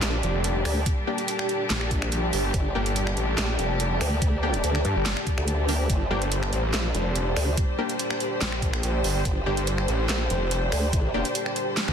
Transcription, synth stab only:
1.07 1.18 A#3 medium
1.07 1.18 D4 medium
1.07 1.18 G4 loud
2.75 2.86 A#3 medium
2.75 2.86 D4 medium
2.75 2.86 G4 loud
4.43 4.54 A#3 medium
4.43 4.54 D4 medium
4.43 4.54 G4 medium
5.69 6.08 A#3 medium
5.69 6.08 D4 medium
5.69 6.08 G4 loud
6.11 6.21 A#3 medium
6.11 6.21 D4 medium
6.11 6.21 G4 medium
7.78 7.89 A#3 medium
7.78 7.89 D4 medium
7.78 7.89 G4 loud
9.46 9.57 A#3 medium
9.46 9.57 D4 medium
9.46 9.57 G4 loud
11.14 11.25 A#3 medium
11.14 11.25 D4 medium
11.14 11.25 G4 loud

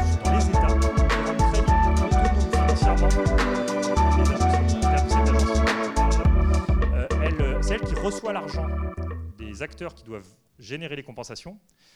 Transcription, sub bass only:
0.00 0.16 E2 medium
0.25 0.47 D2 medium
0.54 0.88 C#2 loud
0.97 1.08 C#2 medium
1.39 1.62 A1 loud
1.68 2.02 D2 loud
2.11 2.44 C#2 medium
2.54 2.76 D2 medium
2.82 3.16 G1 loud
3.26 3.36 B1 medium
3.96 4.31 D2 loud
4.40 4.73 E2 medium
4.82 5.05 D2 medium
5.11 5.45 C#2 loud
5.55 5.65 C#2 medium
5.97 6.19 A1 loud
6.25 6.59 D2 loud
6.69 7.02 C#2 medium
7.11 7.33 D2 medium
7.39 7.74 G1 medium
7.83 7.94 B1 medium
8.54 8.88 D2 loud
8.97 9.30 E2 medium
9.39 9.62 D2 medium
9.68 10.02 C#2 loud
10.12 10.22 C#2 medium
10.54 10.76 D2 medium

